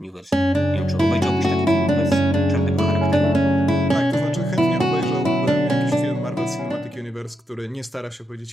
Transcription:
0.32 1.44 F#2 medium
0.32 0.51 C#4 loud
0.55 1.67 C#3 medium
0.55 0.74 D4 medium
0.77 1.66 F#3 medium
0.99 1.43 A3 medium
0.99 1.18 E4 medium
1.22 2.34 C#4 loud
1.22 1.41 F#4 medium
1.44 2.56 A3 medium
1.44 1.63 F#4 medium
1.67 2.55 F#3 medium
1.67 1.86 E4 medium
1.89 2.33 C#3 medium
1.89 2.08 D4 medium
2.12 3.24 F#2 medium
2.12 2.30 C#4 loud
2.34 3.46 C#3 medium
2.34 2.53 D4 medium
2.56 3.45 F#3 medium
2.78 3.22 A3 medium
2.78 3.10 E4 medium
3.01 3.91 C#4 medium
3.13 3.31 D4 medium
3.23 3.91 A3 medium
3.35 3.66 C#4 medium
3.46 3.91 F#3 medium
3.68 3.91 C#3 medium
3.68 3.87 E4 medium
3.90 5.03 B2 medium
3.90 4.09 C#4 loud
4.13 5.25 D3 medium
4.13 4.32 D4 medium
4.36 5.24 F#3 medium
4.58 5.01 B3 medium
4.58 4.77 E4 medium
4.80 5.92 C#4 medium
4.80 4.99 F#4 loud
5.03 6.15 B3 medium
5.03 5.21 F#4 medium
5.25 6.13 F#3 medium
5.25 5.44 E4 medium
5.47 5.91 D3 medium
5.47 5.66 D4 medium
5.70 6.82 B2 medium
5.70 5.89 C#4 medium
5.92 7.04 D3 medium
5.92 6.11 D4 medium
6.15 7.03 F#3 medium
6.37 6.80 B3 medium
6.37 6.68 E4 medium
6.59 7.49 C#4 loud
6.70 6.89 D4 medium
6.82 7.49 B3 medium
6.93 7.24 C#4 medium
7.04 7.49 F#3 medium
7.26 7.49 D3 medium
7.26 7.45 E4 medium

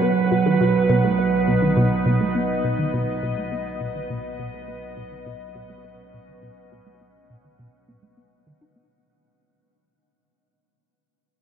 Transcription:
0.00 9.02 B1 medium
0.00 9.05 F#3 medium
0.00 9.05 B3 medium
0.00 0.07 B3 medium
0.00 9.05 B4 medium
0.00 1.55 C#5 medium
0.00 9.06 F#5 medium
0.08 5.21 D#4 medium
0.32 0.36 B2 medium
0.46 0.50 D#3 medium
0.61 0.65 B2 loud
0.80 9.05 D#5 medium
0.89 1.00 B2 medium
1.04 1.08 A3 medium
1.19 1.23 B3 medium
1.48 1.52 B2 medium
1.62 1.67 D#3 medium
1.77 1.81 B2 medium
2.06 2.17 B2 loud
2.21 2.25 A3 medium
2.35 2.40 B3 medium
2.64 2.69 B2 medium
2.79 2.83 D#3 medium
2.94 2.98 B2 medium
3.23 3.34 B2 medium
3.37 3.42 A3 medium
3.52 3.56 B3 medium
3.81 3.85 B2 medium
3.95 4.00 D#3 medium
4.10 4.14 B2 medium
4.39 4.50 B2 medium
4.54 4.58 A3 medium
4.68 4.72 B3 medium
4.97 5.02 B2 medium
5.04 9.05 C#4 medium
5.12 5.16 D#3 medium
5.26 5.31 B2 loud
5.55 5.66 B2 medium
5.70 5.74 A3 medium
5.84 5.89 B3 medium
6.14 6.18 B2 medium
6.28 6.33 D#3 medium
6.43 6.47 B2 medium
6.72 6.83 B2 medium
6.87 6.91 A3 medium
7.01 7.06 B3 medium
7.30 7.35 B2 medium
7.44 7.49 D#3 medium
7.59 7.64 B2 medium
7.88 7.99 B2 medium
8.03 8.07 A3 medium
8.17 8.25 B3 medium
8.47 8.51 D#3 medium
8.61 8.69 D#4 medium
8.76 8.80 B3 medium

